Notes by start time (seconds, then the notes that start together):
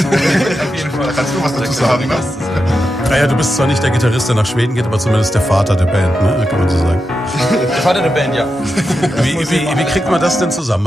0.04 C#2 C#3
0.34 A#3 C#4 F#4
0.64 F#2 F#3
0.93 D2 D3
1.22 C#2 C#3
1.53 B3 C#4 F4
1.80 G#1 G#2
2.10 B3 C#4 F4
2.40 F#2 A#3
2.70 G#2 B3
2.99 A#2 C#4
3.29 G#2 B3
3.58 F#1 F#2
3.89 B3 D#4 F#4
4.18 B1 B2
4.48 B3 D#4 F#4
4.77 F#1 F#2
5.07 A#3 C#4 F#4 A#4 C#5
5.26 A#4
5.35 C#2 C#3 D#5
5.47 C#5
5.57 D#5
5.65 A#3 C#4 F#4
5.87 A#4 C#5 E5
5.94 F#1 F#2
6.15 D#5
6.24 C#4 E4 F#4
6.46 C#5
6.52 C#2 C#3 E4 F#4 A#4
6.80 C#4 E4 F#4
7.09 B1 B2
7.39 B3 D#4 F#4 B4 D#5
7.60 B4
7.68 F#1 F#2 F5
7.80 D#5
7.86 F5
7.99 C2 C3 B4 D#5 F#5
8.17 D#5
8.27 C#2 C#3 G#4 C#5 F5
8.59 G#3 C#4 F4
8.87 G#1 G#2
9.17 G#3 C#4 F4
9.46 D#2 D#3
9.76 F#3 C#4 D#4 C#5 D#5 F#5
9.96 C#5
10.06 G#1 G#2 F#5
10.15 F5
10.24 C5 D#5 F#5
10.33 G#3 C4 D#4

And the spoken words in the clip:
auf jeden Da Fall. kannst du was dazu Da sagen, ne? was zu sagen, ja. Naja, du bist zwar nicht der Gitarrist, der nach Schweden geht, aber zumindest der Vater der Band, ne? kann man so sagen. Der Vater der Band, ja. Wie, wie, wie kriegt man das denn zusammen?